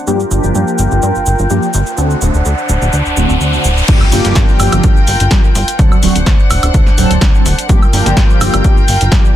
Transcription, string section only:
0.07 1.96 F4 medium
0.07 1.96 A#4 medium
0.07 1.96 G5 medium
1.98 3.86 D4 medium
1.98 3.86 C5 medium
1.98 3.86 F#5 medium
3.89 5.77 F4 medium
3.89 5.77 A#4 medium
3.89 5.77 G5 loud
5.79 7.67 D4 medium
5.79 7.67 C5 medium
5.79 7.67 F#5 loud
7.69 9.35 F4 medium
7.69 9.35 A#4 medium
7.69 9.35 G5 loud

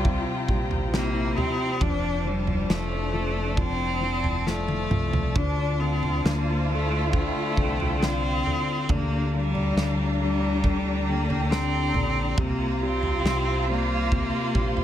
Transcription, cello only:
0.00 0.50 G3 medium
0.94 1.38 A#3 loud
1.37 1.83 C4 loud
1.82 2.28 D4 loud
2.27 2.72 G3 medium
2.70 3.59 A3 loud
3.57 4.48 C4 loud
4.47 5.38 A3 loud
5.37 5.81 D4 loud
5.80 6.27 C4 loud
6.25 6.71 A#3 medium
6.70 7.12 A3 medium
7.13 8.03 A3 loud
8.02 8.91 C4 loud
8.90 9.35 A#3 loud
9.33 10.20 G3 loud
10.21 11.10 G3 loud
11.08 11.53 A#3 loud
11.51 12.41 C4 loud
12.40 12.85 A#3 loud
12.83 13.69 C4 loud
13.71 14.84 A#3 loud

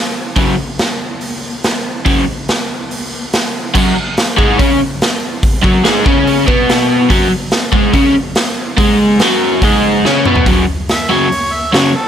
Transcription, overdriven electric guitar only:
0.37 0.54 F#2 medium
0.37 0.54 C#3 loud
0.37 0.55 F#3 loud
2.06 2.23 F#2 medium
2.06 2.23 C#3 loud
2.06 2.24 F#3 loud
3.74 3.95 F#2 medium
3.74 3.96 F#3 loud
3.96 muted overdriven electric guitar stroke medium
4.37 4.58 G#2 loud
4.37 4.58 G#3 loud
4.58 4.79 C#3 medium
4.58 4.79 C#4 loud
5.63 5.84 F#2 medium
5.63 5.85 F#3 medium
5.84 6.05 G#2 loud
5.84 6.06 G#3 loud
6.05 6.46 C#3 loud
6.05 6.47 C#4 loud
6.47 7.10 B2 loud
6.47 7.10 B3 loud
7.09 7.29 F#2 loud
7.09 7.31 F#3 loud
7.30 muted overdriven electric guitar stroke medium
7.72 7.93 G#2 loud
7.72 7.94 G#3 loud
7.93 8.15 C#3 medium
7.93 8.15 C#4 loud
8.77 9.20 G#2 medium
8.77 9.20 G#3 loud
9.21 9.63 F#2 medium
9.21 9.63 F#3 loud
9.63 10.05 G#2 medium
9.63 10.05 G#3 loud
10.05 10.26 C#3 medium
10.05 10.26 C#4 medium
10.26 10.47 B2 medium
10.26 10.47 B3 loud
10.47 10.64 F#2 medium
10.47 10.64 C#3 medium
10.47 10.65 F#3 loud
11.10 11.27 F#2 loud
11.10 11.28 C#3 medium
11.10 11.28 F#3 loud
11.73 11.90 F#2 medium
11.73 11.91 C#3 medium
11.73 11.91 F#3 medium

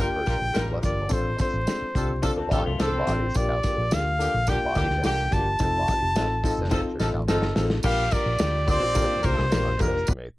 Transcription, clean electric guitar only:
2.37 2.51 C4 medium
2.37 2.51 A4 medium
2.52 2.65 G4 medium
2.66 2.79 A3 medium
2.66 2.79 F4 medium
2.80 2.93 F3 medium
2.80 2.93 D4 medium
2.94 3.33 C4 medium

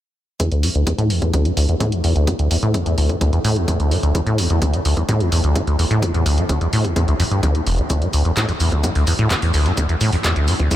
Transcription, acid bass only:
0.40 0.50 E2 medium
0.52 0.65 D2 medium
0.63 0.70 G2 medium
0.75 0.85 D2 medium
0.87 0.93 E2 medium
0.98 1.11 A2 medium
1.10 1.20 E2 medium
1.22 1.31 E2 medium
1.33 1.47 D2 medium
1.45 1.52 G2 medium
1.57 1.67 D2 medium
1.69 1.75 E2 medium
1.80 1.94 A2 medium
1.92 2.02 E2 medium
2.04 2.14 E2 medium
2.16 2.29 D2 medium
2.27 2.34 G2 medium
2.39 2.49 D2 medium
2.51 2.57 E2 medium
2.63 2.76 A2 loud
2.74 2.84 E2 medium
2.86 2.96 E2 medium
2.98 3.11 D2 medium
3.09 3.16 G2 medium
3.21 3.31 D2 medium
3.33 3.39 E2 medium
3.44 3.58 A2 loud
3.56 3.66 E2 medium
3.68 3.78 E2 medium
3.80 3.93 D2 medium
3.91 3.98 G2 medium
4.03 4.13 D2 medium
4.15 4.21 E2 medium
4.27 4.40 A2 medium
4.38 4.48 E2 medium
4.50 4.60 E2 medium
4.62 4.75 D2 medium
4.74 4.80 G2 medium
4.85 4.95 D2 medium
4.97 5.03 E2 medium
5.09 5.22 A2 medium
5.20 5.30 E2 medium
5.32 5.42 E2 medium
5.44 5.57 D2 medium
5.56 5.62 G2 medium
5.67 5.77 D2 medium
5.79 5.85 E2 medium
5.91 6.04 A2 loud
6.02 6.12 E2 medium
6.14 6.24 E2 medium
6.26 6.39 D2 medium
6.38 6.44 G2 medium
6.49 6.59 D2 medium
6.61 6.68 E2 medium
6.73 6.86 A2 loud
6.84 6.94 E2 medium
6.96 7.06 E2 medium
7.08 7.14 D2 medium
7.19 7.23 F2 medium
7.31 7.41 G2 medium
7.43 7.56 D2 loud
7.55 7.61 E2 medium
7.66 7.80 E1 medium
7.78 7.82 A2 medium
7.90 8.03 D2 medium
8.02 8.08 G2 medium
8.13 8.23 D2 medium
8.25 8.32 E2 medium
8.37 8.46 A2 medium
8.48 8.52 F2 medium
8.60 8.70 E2 medium
8.72 8.85 D2 medium
8.84 8.90 G2 medium
8.95 9.05 D2 medium
9.07 9.14 E2 medium
9.19 9.28 A2 medium
9.30 9.34 F2 medium
9.42 9.52 E2 medium
9.54 9.67 D2 medium
9.66 9.72 G2 medium
9.77 9.87 D2 medium
9.89 9.96 E2 medium
10.01 10.11 A2 medium
10.13 10.16 F2 medium
10.24 10.34 E2 medium
10.36 10.49 D2 medium
10.48 10.54 G2 medium
10.59 10.69 D2 medium
10.71 10.75 E2 medium

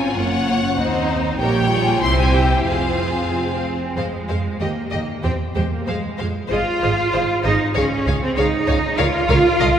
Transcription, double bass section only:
0.00 0.15 G#1 soft
0.16 0.78 F#1 soft
0.78 1.40 D#2 soft
1.40 1.98 A#1 medium
2.02 2.66 C2 medium
2.66 3.75 F1 soft
3.97 4.05 F2 medium
4.29 4.37 F2 soft
4.61 4.69 D#2 soft
4.92 5.00 D#2 medium
5.24 5.32 E2 medium
5.56 5.64 E2 medium
5.88 5.96 F2 soft
6.20 6.28 F2 medium
6.51 6.59 G#1 medium
6.84 6.92 G#1 medium
7.14 7.22 G#1 medium
7.46 7.54 G#1 medium
7.76 7.84 C#2 medium
8.07 8.15 C#2 medium
8.37 8.45 C#2 medium
8.68 8.76 C#2 medium
8.99 9.07 C#2 medium
9.29 9.37 C#2 medium
9.60 9.68 C2 medium

